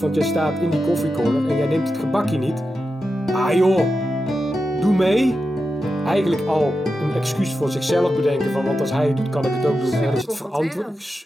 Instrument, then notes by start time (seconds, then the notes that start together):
steel-string acoustic guitar
Already playing: G2 D3 B3
0.21 E4
0.47 B3
0.71 D3 D4
0.98 B3
1.17 B3
1.23 A2 C4
1.50 E4
1.74 C4
1.99 C4
2.24 A2
2.49 B2
2.75 C3
3.01 G3
3.28 F#4
3.52 G3
3.76 B2 E4
4.01 C3
4.26 D2 D4
4.54 F#4
4.78 D4
5.04 A3
5.30 D3
5.57 D4
5.82 G2 D3 B3 D4
6.08 B3
6.33 A4
6.60 B3
6.85 A2 G4
7.11 B2
7.36 C3
7.62 C4
7.89 A4
8.15 C4
8.39 G3 G4
8.66 E4
8.91 C3
9.18 A3
9.43 F#4
9.67 A3
9.92 B2 E4
10.16 C3 F#4